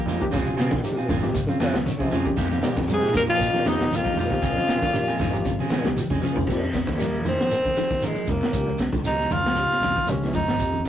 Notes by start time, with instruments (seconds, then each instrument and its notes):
Already playing: clean electric guitar F3
0.06 fingered electric bass F3, clean electric guitar G#3 A#3 D#4 G4, open hi-hat, high conga, low conga, shekere
0.21 clean electric guitar D#3, reed electric piano F3 A#3 D#4 G4, kick, closed hi-hat, shekere
0.31 fingered electric bass C#2, clean electric guitar C#3 F3 C4 F4 G#4, kick, closed hi-hat, low conga, shekere
0.45 fingered electric bass C#3, clean electric guitar F3 F4 G#4, shekere
0.57 clean electric guitar C#3 F3 C4 F4 G#4, snare, closed hi-hat, shekere
0.71 kick, high conga, shekere
0.83 reed electric piano F3 A#3 D#4 G4, closed hi-hat, shekere
0.97 clean electric guitar C4 F4 G#4, shekere
1.09 fingered electric bass G#1, clean electric guitar D#3 F3 C4 F4 G#4, reed electric piano G#5, kick, open hi-hat, high conga, low conga, shekere
1.22 clean electric guitar F3, reed electric piano F3 A#3 D#4 G4, snare, closed hi-hat, shekere
1.34 fingered electric bass G#1, clean electric guitar C#3, reed electric piano F5, kick, closed hi-hat, shekere
1.48 fingered electric bass C#3, clean electric guitar C4 F4, muted clean electric guitar stroke, closed hi-hat, high conga, shekere
1.60 clean electric guitar D#3 F3 C4 F4 G#4, muted fingered electric bass stroke, snare, closed hi-hat, high conga, low conga, shekere
1.72 fingered electric bass C#2, clean electric guitar D#3, reed electric piano F3 A#3 D#4 F4, snare, closed hi-hat, shekere
1.84 clean electric guitar C#3, reed electric piano C#5, closed hi-hat, high conga, shekere
1.99 fingered electric bass C#3, clean electric guitar C4 F4 G#4, kick, closed hi-hat, shekere
2.11 fingered electric bass C#3, clean electric guitar F3 C4 F4 G#4, closed hi-hat, high conga, low conga, shekere
2.23 clean electric guitar D#3, reed electric piano F3 A#3 D#4 G4, kick, closed hi-hat, shekere
2.36 fingered electric bass F2, clean electric guitar G#3 A#3 D#4 G4, kick, snare, closed hi-hat, low conga, shekere
2.50 clean electric guitar A#3 D#4 G4, snare, closed hi-hat, high conga, shekere
2.61 clean electric guitar D#3 G#3 A#3 G4, reed electric piano F3 A#3 D#4 G4, muted clean electric guitar stroke, snare, closed hi-hat, shekere
2.77 fingered electric bass F2, kick, snare, high conga, shekere
2.88 trombone section G#2, clean electric guitar G3, closed hi-hat, shekere
2.93 alto saxophone G#4
2.99 fingered electric bass A#2, reed electric piano F3 A#3 D#4 G4, clean electric guitar D#4 G4, muted clean electric guitar stroke, closed hi-hat
3.04 shekere
3.12 trombone section A#2, clean electric guitar G#3 A#3 D#4 G4, kick, snare, open hi-hat, high conga, low conga, shekere
3.17 alto saxophone A#4
3.27 trombone section F2, clean electric guitar F3, alto saxophone F4, shekere
3.39 kick, closed hi-hat, shekere
3.53 fingered electric bass F3, clean electric guitar A#3 D#4 G4, snare, high conga, shekere
3.63 trombone section D#2, clean electric guitar D#3 G#3 A#3 D#4 G4, reed electric piano F3 A#3 D#4 G4, snare, closed hi-hat, high conga, low conga
3.67 alto saxophone D#4, shekere
3.79 fingered electric bass D#2, snare, closed hi-hat, shekere
3.91 trombone section F2, closed hi-hat, high conga, shekere
3.96 alto saxophone F4
4.04 clean electric guitar F3 A#3 D#4 G4, kick, closed hi-hat, shekere
4.16 trombone section F2, fingered electric bass F3, clean electric guitar G#3 A#3 D#4 G4, open hi-hat, low conga, shekere
4.20 alto saxophone F4
4.30 clean electric guitar D#3, reed electric piano F3 A#3 D#4 G4, kick, snare, closed hi-hat, shekere
4.41 fingered electric bass C#2, clean electric guitar C#3 F3 C4 G#4, muted clean electric guitar stroke, kick, closed hi-hat, shekere
4.55 fingered electric bass C#3, clean electric guitar F3 G#3 C4 G#4, high conga, shekere
4.67 clean electric guitar C#3 F3 G#3 C4 G#4, snare, closed hi-hat, shekere
4.82 kick, high conga, shekere
4.92 reed electric piano F3 A#3 D#4 G4, closed hi-hat, high conga, shekere
5.07 clean electric guitar G#3 C4 G#4, shekere
5.19 fingered electric bass G#1, clean electric guitar D#3 F3 G#3 C4 G#4, kick, open hi-hat, high conga, low conga, shekere
5.31 reed electric piano F3 A#3 D#4 G4, clean electric guitar F3, closed hi-hat
5.35 shekere
5.45 fingered electric bass G#1, clean electric guitar C#3, kick, closed hi-hat, shekere
5.59 fingered electric bass C#3, clean electric guitar G#3 C4 G#4, closed hi-hat, high conga, shekere
5.70 clean electric guitar D#3 F3 G#3 C4 G#4, muted fingered electric bass stroke, snare, closed hi-hat, high conga, shekere
5.84 fingered electric bass C#2, clean electric guitar D#3, reed electric piano F3 A#3 D#4 G4, snare, closed hi-hat, high conga, shekere
5.96 clean electric guitar C#3, closed hi-hat, high conga, shekere
6.10 fingered electric bass C#3, clean electric guitar G#3 C4 G#4, kick, closed hi-hat, low conga, shekere
6.22 fingered electric bass C#3, clean electric guitar F3 G#4, muted clean electric guitar stroke, closed hi-hat, shekere
6.34 clean electric guitar D#3, reed electric piano F3 A#3 D#4 F4, kick, closed hi-hat, low conga
6.39 shekere
6.47 fingered electric bass F2, reed electric piano F3 A#3 D#4 G4, kick, crash, low conga, shekere
6.62 high conga, shekere
6.73 clean electric guitar D#3, kick, snare, closed hi-hat, shekere
6.87 fingered electric bass D#2, kick, closed hi-hat, high conga, shekere
6.96 reed electric piano F3 A#3 D#4 G4, clean electric guitar G3, closed hi-hat
7.00 tenor saxophone A#3, high conga, shekere
7.13 shekere
7.25 fingered electric bass D#3, tenor saxophone C4, open hi-hat, high conga, low conga, shekere
7.39 clean electric guitar F3, snare, shekere
7.50 reed electric piano F3 A#3 D#4 A#4, snare, closed hi-hat, shekere
7.65 kick, closed hi-hat, high conga, shekere
7.76 clean electric guitar D#3, closed hi-hat, high conga, shekere
7.90 fingered electric bass D#3, kick, snare, shekere
8.02 reed electric piano F3 A#3 D#4 A#4, tenor saxophone G#3, closed hi-hat, high conga, shekere
8.15 clean electric guitar F3, closed hi-hat, shekere
8.27 fingered electric bass C2, tenor saxophone A#3, kick, closed hi-hat, low conga, shekere
8.41 clean electric guitar D#3, snare, shekere
8.52 fingered electric bass C#2, clean electric guitar C#3, reed electric piano F3 A#3 D#4 G4, kick, closed hi-hat, shekere
8.67 clean electric guitar F3, high conga, shekere
8.78 clean electric guitar C#3, kick, snare, closed hi-hat, shekere
8.93 fingered electric bass C#2, kick, closed hi-hat, high conga, shekere
9.04 reed electric piano F3 A#3 D#4 G4, tenor saxophone D#4, snare, closed hi-hat, high conga, shekere
9.19 snare, closed hi-hat, shekere
9.30 fingered electric bass C#2, clean electric guitar D#3, tenor saxophone F4, closed hi-hat, high conga, low conga, shekere
9.44 clean electric guitar F3, snare, shekere
9.56 clean electric guitar C#3, reed electric piano F3 A#3 D#4 G4, closed hi-hat, shekere
9.71 snare, closed hi-hat, shekere
9.80 fingered electric bass C2, clean electric guitar D#3, snare, closed hi-hat, high conga, low conga, shekere
9.96 clean electric guitar D#3, kick, closed hi-hat, shekere
10.07 fingered electric bass C#2, clean electric guitar C#3, reed electric piano F3 A#3 D#4 G4, tenor saxophone C#4, closed hi-hat, high conga, shekere
10.22 snare, closed hi-hat, shekere
10.33 clean electric guitar F3, tenor saxophone D#4, kick, closed hi-hat, high conga, low conga, shekere
10.46 fingered electric bass G#1, clean electric guitar D#3, snare, shekere
10.59 fingered electric bass F2, reed electric piano F3 A#3 D#4 G4, kick, closed hi-hat, shekere
10.72 high conga, shekere